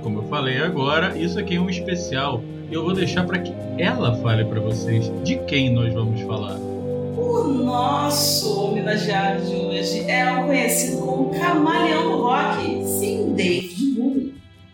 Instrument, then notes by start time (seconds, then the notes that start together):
french horn
Already playing: D#3 A#3
0.02 G3 G4
0.45 A#3
0.88 F2 G#3 G#4
1.31 G3
1.73 F3 G#3 C5
2.19 D#3
2.67 G2 D3 A#3 F4
3.12 C4
3.54 G#2 C3 C4 D#5
4.18 D5
4.36 F3 C5
4.78 A#4
5.20 F2 C5
6.00 G2 G3 B3 G4
6.79 D3 B4
7.20 D#3
7.60 D3 D5
8.42 D3 F3 G4
9.22 G3 B3 B4
9.62 D4
10.03 F3 D4 D5
10.45 B3
10.87 D#3 C4 G4
11.29 D4
11.71 F3 G#3 C4 A#4
12.36 G#4
12.58 G2 G3 B3 G4
13.26 D4
13.51 C3 G3 C4 D4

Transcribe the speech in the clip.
Como eu falei agora, isso aqui é um especial. Eu vou deixar para que ela fale para vocês de quem nós vamos falar. O nosso homenageado de hoje é o conhecido como Camaleão do Rock. Sim, David Bowie.